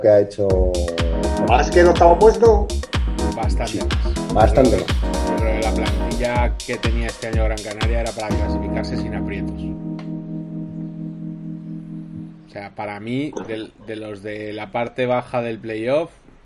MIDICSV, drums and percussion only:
0, 0, Header, 1, 2, 480
1, 0, Start_track
1, 0, Tempo, 487805
1, 494, Time_signature, 4, 2, 24, 8
1, 14233, End_track
2, 0, Start_track
2, 0, Title_t, "Drums"
2, 493, Note_on_c, 9, 36, 115
2, 494, Note_on_c, 9, 42, 54
2, 592, Note_off_c, 9, 36, 0
2, 592, Note_off_c, 9, 42, 0
2, 734, Note_on_c, 9, 46, 104
2, 832, Note_off_c, 9, 46, 0
2, 866, Note_on_c, 9, 37, 73
2, 866, Note_on_c, 9, 42, 67
2, 965, Note_off_c, 9, 37, 0
2, 965, Note_off_c, 9, 42, 0
2, 971, Note_on_c, 9, 39, 115
2, 973, Note_on_c, 9, 42, 53
2, 974, Note_on_c, 9, 36, 118
2, 1070, Note_off_c, 9, 39, 0
2, 1072, Note_off_c, 9, 36, 0
2, 1072, Note_off_c, 9, 42, 0
2, 1214, Note_on_c, 9, 46, 89
2, 1312, Note_off_c, 9, 46, 0
2, 1346, Note_on_c, 9, 42, 69
2, 1444, Note_off_c, 9, 42, 0
2, 1453, Note_on_c, 9, 36, 113
2, 1453, Note_on_c, 9, 42, 52
2, 1551, Note_off_c, 9, 42, 0
2, 1552, Note_off_c, 9, 36, 0
2, 1693, Note_on_c, 9, 46, 101
2, 1792, Note_off_c, 9, 46, 0
2, 1826, Note_on_c, 9, 42, 67
2, 1924, Note_off_c, 9, 42, 0
2, 1932, Note_on_c, 9, 39, 121
2, 1933, Note_on_c, 9, 36, 113
2, 1934, Note_on_c, 9, 42, 54
2, 2030, Note_off_c, 9, 39, 0
2, 2032, Note_off_c, 9, 36, 0
2, 2032, Note_off_c, 9, 42, 0
2, 2174, Note_on_c, 9, 46, 89
2, 2272, Note_off_c, 9, 46, 0
2, 2306, Note_on_c, 9, 42, 67
2, 2404, Note_off_c, 9, 42, 0
2, 2414, Note_on_c, 9, 36, 120
2, 2414, Note_on_c, 9, 42, 53
2, 2512, Note_off_c, 9, 36, 0
2, 2513, Note_off_c, 9, 42, 0
2, 2654, Note_on_c, 9, 46, 110
2, 2752, Note_off_c, 9, 46, 0
2, 2786, Note_on_c, 9, 37, 73
2, 2786, Note_on_c, 9, 42, 63
2, 2885, Note_off_c, 9, 37, 0
2, 2885, Note_off_c, 9, 42, 0
2, 2892, Note_on_c, 9, 39, 121
2, 2894, Note_on_c, 9, 36, 121
2, 2894, Note_on_c, 9, 42, 52
2, 2991, Note_off_c, 9, 39, 0
2, 2992, Note_off_c, 9, 36, 0
2, 2993, Note_off_c, 9, 42, 0
2, 3134, Note_on_c, 9, 46, 95
2, 3233, Note_off_c, 9, 46, 0
2, 3266, Note_on_c, 9, 42, 67
2, 3365, Note_off_c, 9, 42, 0
2, 3374, Note_on_c, 9, 36, 117
2, 3374, Note_on_c, 9, 42, 52
2, 3472, Note_off_c, 9, 36, 0
2, 3472, Note_off_c, 9, 42, 0
2, 3613, Note_on_c, 9, 46, 105
2, 3712, Note_off_c, 9, 46, 0
2, 3746, Note_on_c, 9, 42, 66
2, 3845, Note_off_c, 9, 42, 0
2, 3852, Note_on_c, 9, 39, 125
2, 3854, Note_on_c, 9, 36, 118
2, 3854, Note_on_c, 9, 42, 53
2, 3950, Note_off_c, 9, 39, 0
2, 3952, Note_off_c, 9, 42, 0
2, 3953, Note_off_c, 9, 36, 0
2, 4094, Note_on_c, 9, 46, 94
2, 4192, Note_off_c, 9, 46, 0
2, 4226, Note_on_c, 9, 42, 67
2, 4325, Note_off_c, 9, 42, 0
2, 4334, Note_on_c, 9, 36, 122
2, 4334, Note_on_c, 9, 42, 53
2, 4337, Note_on_c, 9, 54, 84
2, 4433, Note_off_c, 9, 36, 0
2, 4433, Note_off_c, 9, 42, 0
2, 4436, Note_off_c, 9, 54, 0
2, 4469, Note_on_c, 9, 38, 45
2, 4567, Note_off_c, 9, 38, 0
2, 4574, Note_on_c, 9, 46, 113
2, 4579, Note_on_c, 9, 54, 64
2, 4673, Note_off_c, 9, 46, 0
2, 4677, Note_off_c, 9, 54, 0
2, 4707, Note_on_c, 9, 37, 77
2, 4707, Note_on_c, 9, 38, 58
2, 4707, Note_on_c, 9, 42, 63
2, 4805, Note_off_c, 9, 37, 0
2, 4805, Note_off_c, 9, 42, 0
2, 4806, Note_off_c, 9, 38, 0
2, 4812, Note_on_c, 9, 39, 119
2, 4814, Note_on_c, 9, 36, 125
2, 4814, Note_on_c, 9, 42, 50
2, 4815, Note_on_c, 9, 54, 91
2, 4821, Note_on_c, 9, 38, 120
2, 4910, Note_off_c, 9, 39, 0
2, 4912, Note_off_c, 9, 36, 0
2, 4912, Note_off_c, 9, 42, 0
2, 4914, Note_off_c, 9, 54, 0
2, 4919, Note_off_c, 9, 38, 0
2, 4951, Note_on_c, 9, 38, 48
2, 5049, Note_off_c, 9, 38, 0
2, 5051, Note_on_c, 9, 54, 70
2, 5054, Note_on_c, 9, 46, 96
2, 5150, Note_off_c, 9, 54, 0
2, 5152, Note_off_c, 9, 46, 0
2, 5187, Note_on_c, 9, 42, 63
2, 5285, Note_off_c, 9, 42, 0
2, 5290, Note_on_c, 9, 54, 80
2, 5294, Note_on_c, 9, 36, 121
2, 5295, Note_on_c, 9, 42, 52
2, 5389, Note_off_c, 9, 54, 0
2, 5392, Note_off_c, 9, 36, 0
2, 5393, Note_off_c, 9, 42, 0
2, 5534, Note_on_c, 9, 46, 109
2, 5536, Note_on_c, 9, 54, 69
2, 5632, Note_off_c, 9, 46, 0
2, 5634, Note_off_c, 9, 54, 0
2, 5666, Note_on_c, 9, 42, 65
2, 5765, Note_off_c, 9, 42, 0
2, 5772, Note_on_c, 9, 39, 122
2, 5772, Note_on_c, 9, 54, 92
2, 5774, Note_on_c, 9, 36, 118
2, 5774, Note_on_c, 9, 38, 104
2, 5774, Note_on_c, 9, 42, 51
2, 5870, Note_off_c, 9, 39, 0
2, 5870, Note_off_c, 9, 54, 0
2, 5872, Note_off_c, 9, 36, 0
2, 5872, Note_off_c, 9, 38, 0
2, 5873, Note_off_c, 9, 42, 0
2, 6014, Note_on_c, 9, 46, 98
2, 6016, Note_on_c, 9, 54, 64
2, 6113, Note_off_c, 9, 46, 0
2, 6115, Note_off_c, 9, 54, 0
2, 6133, Note_on_c, 9, 38, 53
2, 6146, Note_on_c, 9, 42, 66
2, 6231, Note_off_c, 9, 38, 0
2, 6244, Note_off_c, 9, 42, 0
2, 6254, Note_on_c, 9, 36, 118
2, 6254, Note_on_c, 9, 42, 51
2, 6352, Note_off_c, 9, 36, 0
2, 6352, Note_off_c, 9, 42, 0
2, 6493, Note_on_c, 9, 46, 114
2, 6592, Note_off_c, 9, 46, 0
2, 6626, Note_on_c, 9, 37, 81
2, 6626, Note_on_c, 9, 42, 61
2, 6724, Note_off_c, 9, 37, 0
2, 6724, Note_off_c, 9, 42, 0
2, 6732, Note_on_c, 9, 39, 117
2, 6733, Note_on_c, 9, 36, 127
2, 6734, Note_on_c, 9, 42, 51
2, 6830, Note_off_c, 9, 39, 0
2, 6832, Note_off_c, 9, 36, 0
2, 6832, Note_off_c, 9, 42, 0
2, 6974, Note_on_c, 9, 37, 86
2, 6974, Note_on_c, 9, 46, 97
2, 7072, Note_off_c, 9, 37, 0
2, 7072, Note_off_c, 9, 46, 0
2, 7106, Note_on_c, 9, 42, 63
2, 7205, Note_off_c, 9, 42, 0
2, 7214, Note_on_c, 9, 36, 125
2, 7214, Note_on_c, 9, 42, 50
2, 7312, Note_off_c, 9, 36, 0
2, 7313, Note_off_c, 9, 42, 0
2, 7454, Note_on_c, 9, 46, 107
2, 7552, Note_off_c, 9, 46, 0
2, 7586, Note_on_c, 9, 37, 62
2, 7586, Note_on_c, 9, 42, 62
2, 7685, Note_off_c, 9, 37, 0
2, 7685, Note_off_c, 9, 42, 0
2, 7693, Note_on_c, 9, 39, 117
2, 7694, Note_on_c, 9, 36, 122
2, 7694, Note_on_c, 9, 42, 50
2, 7791, Note_off_c, 9, 39, 0
2, 7792, Note_off_c, 9, 36, 0
2, 7793, Note_off_c, 9, 42, 0
2, 7934, Note_on_c, 9, 46, 99
2, 8033, Note_off_c, 9, 46, 0
2, 8066, Note_on_c, 9, 42, 62
2, 8165, Note_off_c, 9, 42, 0
2, 8174, Note_on_c, 9, 38, 103
2, 8174, Note_on_c, 9, 43, 102
2, 8272, Note_off_c, 9, 38, 0
2, 8272, Note_off_c, 9, 43, 0
2, 14233, End_track
0, 0, End_of_file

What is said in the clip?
que ha hecho. Más que el octavo puesto, Bastante Sí, más. bastante más. Yo creo que la plantilla que tenía este año Gran Canaria era para clasificarse sin aprietos. O sea, para mí, de, los de la parte baja del playoff,